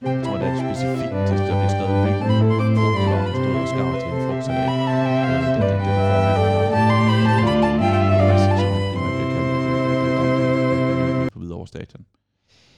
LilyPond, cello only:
\new Staff \with { instrumentName = "Cello" } { \clef bass \time 3/4 \key c \major \tempo 4 = 160 c4 c4 c4 | g,4 g,4 g,4 | a,4 a,4 g,4 | c4 c4 c4 |
c2. | g,2. | a,2 d,4 | g,2~ g,8 r8 |
c2.~ | c2. | }